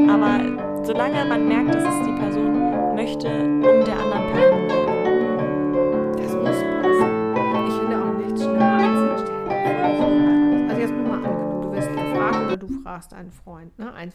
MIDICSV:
0, 0, Header, 1, 2, 480
1, 0, Start_track
1, 0, Tempo, 532860
1, 527, Time_signature, 4, 2, 24, 8
1, 11301, End_track
2, 0, Start_track
2, 0, Title_t, "Steel-string acoustic guitar"
2, 0, Program_c, 0, 25
2, 0, Note_on_c, 0, 43, 70
2, 0, Note_on_c, 0, 59, 52
2, 36, Note_on_c, 0, 50, 63
2, 81, Note_on_c, 0, 57, 90
2, 210, Note_off_c, 0, 59, 0
2, 223, Note_off_c, 0, 57, 0
2, 235, Note_on_c, 0, 59, 98
2, 482, Note_off_c, 0, 59, 0
2, 495, Note_off_c, 0, 43, 0
2, 524, Note_on_c, 0, 43, 69
2, 854, Note_on_c, 0, 62, 97
2, 1003, Note_off_c, 0, 50, 0
2, 1011, Note_off_c, 0, 62, 0
2, 1013, Note_on_c, 0, 50, 74
2, 1029, Note_on_c, 0, 64, 94
2, 1179, Note_off_c, 0, 64, 0
2, 1185, Note_on_c, 0, 62, 80
2, 1323, Note_on_c, 0, 59, 50
2, 1483, Note_off_c, 0, 50, 0
2, 1494, Note_on_c, 0, 50, 56
2, 1497, Note_off_c, 0, 62, 0
2, 1515, Note_on_c, 0, 64, 79
2, 1662, Note_off_c, 0, 64, 0
2, 1664, Note_on_c, 0, 65, 101
2, 1791, Note_off_c, 0, 59, 0
2, 1802, Note_on_c, 0, 59, 49
2, 1967, Note_off_c, 0, 50, 0
2, 1977, Note_on_c, 0, 50, 64
2, 1987, Note_on_c, 0, 62, 47
2, 2278, Note_off_c, 0, 59, 0
2, 2289, Note_on_c, 0, 59, 48
2, 2428, Note_off_c, 0, 43, 0
2, 2437, Note_off_c, 0, 59, 0
2, 2453, Note_on_c, 0, 38, 76
2, 2619, Note_off_c, 0, 65, 0
2, 2927, Note_off_c, 0, 50, 0
2, 2930, Note_on_c, 0, 50, 68
2, 3250, Note_off_c, 0, 62, 0
2, 3254, Note_on_c, 0, 57, 48
2, 3274, Note_on_c, 0, 72, 89
2, 3429, Note_on_c, 0, 45, 55
2, 3433, Note_off_c, 0, 72, 0
2, 3433, Note_on_c, 0, 69, 81
2, 3585, Note_off_c, 0, 69, 0
2, 3585, Note_on_c, 0, 72, 104
2, 3733, Note_on_c, 0, 54, 46
2, 3736, Note_off_c, 0, 72, 0
2, 3740, Note_on_c, 0, 69, 106
2, 3887, Note_off_c, 0, 50, 0
2, 3896, Note_off_c, 0, 69, 0
2, 3898, Note_on_c, 0, 50, 66
2, 3901, Note_off_c, 0, 45, 0
2, 3915, Note_on_c, 0, 72, 103
2, 4064, Note_off_c, 0, 72, 0
2, 4069, Note_on_c, 0, 69, 86
2, 4225, Note_off_c, 0, 69, 0
2, 4225, Note_on_c, 0, 72, 89
2, 4369, Note_off_c, 0, 38, 0
2, 4379, Note_off_c, 0, 72, 0
2, 4380, Note_on_c, 0, 38, 79
2, 4391, Note_on_c, 0, 69, 93
2, 4542, Note_off_c, 0, 69, 0
2, 4545, Note_off_c, 0, 57, 0
2, 4549, Note_on_c, 0, 66, 92
2, 4677, Note_off_c, 0, 54, 0
2, 4688, Note_on_c, 0, 54, 44
2, 4803, Note_off_c, 0, 66, 0
2, 4840, Note_off_c, 0, 50, 0
2, 4851, Note_on_c, 0, 50, 67
2, 5165, Note_on_c, 0, 72, 51
2, 5335, Note_on_c, 0, 45, 55
2, 5643, Note_off_c, 0, 54, 0
2, 5656, Note_on_c, 0, 54, 46
2, 5798, Note_off_c, 0, 50, 0
2, 5809, Note_on_c, 0, 50, 60
2, 5814, Note_off_c, 0, 45, 0
2, 5816, Note_on_c, 0, 64, 109
2, 6113, Note_off_c, 0, 54, 0
2, 6124, Note_on_c, 0, 54, 50
2, 6135, Note_off_c, 0, 64, 0
2, 6155, Note_on_c, 0, 66, 87
2, 6277, Note_off_c, 0, 72, 0
2, 6291, Note_off_c, 0, 50, 0
2, 6291, Note_on_c, 0, 45, 68
2, 6297, Note_off_c, 0, 38, 0
2, 6297, Note_off_c, 0, 54, 0
2, 6305, Note_off_c, 0, 66, 0
2, 6312, Note_on_c, 0, 69, 95
2, 6601, Note_on_c, 0, 67, 45
2, 6623, Note_off_c, 0, 69, 0
2, 6628, Note_on_c, 0, 71, 102
2, 6765, Note_on_c, 0, 57, 75
2, 6781, Note_off_c, 0, 71, 0
2, 6795, Note_on_c, 0, 69, 102
2, 7077, Note_off_c, 0, 67, 0
2, 7081, Note_on_c, 0, 67, 48
2, 7237, Note_off_c, 0, 45, 0
2, 7248, Note_on_c, 0, 45, 52
2, 7264, Note_off_c, 0, 69, 0
2, 7566, Note_on_c, 0, 61, 52
2, 7717, Note_off_c, 0, 57, 0
2, 7728, Note_on_c, 0, 57, 59
2, 7735, Note_off_c, 0, 67, 0
2, 7748, Note_on_c, 0, 67, 108
2, 7901, Note_off_c, 0, 67, 0
2, 7912, Note_on_c, 0, 69, 87
2, 8028, Note_off_c, 0, 61, 0
2, 8038, Note_on_c, 0, 61, 51
2, 8189, Note_off_c, 0, 57, 0
2, 8193, Note_off_c, 0, 61, 0
2, 8201, Note_on_c, 0, 43, 67
2, 8210, Note_off_c, 0, 45, 0
2, 8520, Note_on_c, 0, 65, 49
2, 8542, Note_off_c, 0, 69, 0
2, 8558, Note_on_c, 0, 67, 100
2, 8691, Note_on_c, 0, 50, 75
2, 8694, Note_off_c, 0, 65, 0
2, 8705, Note_off_c, 0, 67, 0
2, 8707, Note_on_c, 0, 65, 104
2, 8859, Note_off_c, 0, 65, 0
2, 8861, Note_on_c, 0, 62, 78
2, 8998, Note_on_c, 0, 59, 52
2, 9007, Note_off_c, 0, 62, 0
2, 9018, Note_on_c, 0, 62, 99
2, 9156, Note_off_c, 0, 50, 0
2, 9167, Note_on_c, 0, 50, 50
2, 9462, Note_off_c, 0, 59, 0
2, 9473, Note_on_c, 0, 59, 48
2, 9638, Note_off_c, 0, 50, 0
2, 9642, Note_off_c, 0, 59, 0
2, 9649, Note_on_c, 0, 50, 64
2, 9653, Note_on_c, 0, 59, 53
2, 9947, Note_off_c, 0, 59, 0
2, 9958, Note_on_c, 0, 59, 52
2, 9973, Note_off_c, 0, 62, 0
2, 10102, Note_off_c, 0, 43, 0
2, 10111, Note_off_c, 0, 59, 0
2, 10124, Note_on_c, 0, 38, 77
2, 10596, Note_off_c, 0, 50, 0
2, 10600, Note_on_c, 0, 50, 70
2, 10783, Note_on_c, 0, 69, 105
2, 10912, Note_on_c, 0, 60, 54
2, 10935, Note_off_c, 0, 69, 0
2, 10940, Note_on_c, 0, 66, 97
2, 11079, Note_on_c, 0, 45, 58
2, 11103, Note_off_c, 0, 66, 0
2, 11103, Note_on_c, 0, 69, 84
2, 11252, Note_off_c, 0, 69, 0
2, 11252, Note_on_c, 0, 66, 95
2, 11301, Note_off_c, 0, 38, 0
2, 11301, Note_off_c, 0, 45, 0
2, 11301, Note_off_c, 0, 50, 0
2, 11301, Note_off_c, 0, 60, 0
2, 11301, Note_off_c, 0, 66, 0
2, 11301, End_track
0, 0, End_of_file